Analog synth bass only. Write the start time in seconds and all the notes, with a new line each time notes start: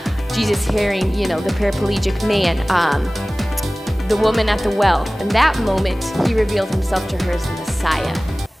0.06 G1
0.19 B1
0.30 B1
0.43 G1
0.67 G1
0.78 G1
1.01 A1
1.25 A2
1.73 G1
1.97 A1
2.10 A1
2.34 E2
2.58 A1
2.69 G2
2.92 G1
3.05 G2
3.16 G2
3.64 G1
3.87 G1
4.00 B1
4.11 B1
4.24 G1
4.48 G1
4.59 G1
4.83 A1
5.06 A2
5.54 G1
5.77 A1
5.91 A1
6.14 E2
6.38 A1
6.49 G2
6.73 G1
6.86 G2
6.96 G2
7.44 G1
7.68 G1
7.81 G1
7.92 G1
8.05 E2
8.39 G1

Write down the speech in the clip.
Jesus hearing, you know, the paraplegic man, um, the woman at the well. In that moment, he revealed himself to her as the Messiah.